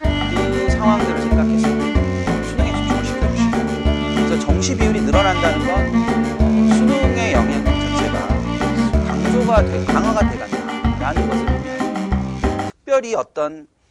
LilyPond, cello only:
\new Staff \with { instrumentName = "Cello" } { \time 4/4 \key g \minor \tempo 4 = 189 d'4 r8 c'4 bes4. | a4. d'8 c'4. r8 | d'4. c'4 bes4 d'8~ | d'2~ d'8 r4. |
d'4 r8 c'4 bes4. | a4. d'8 c'4. r8 | d'4. c'8 c'8 d'4 bes8 | fis2. r4 |
bes8 c'8 c'8 d'8 bes8 d'8 c'8 bes8 | c'8 c'4 g2 r8 | }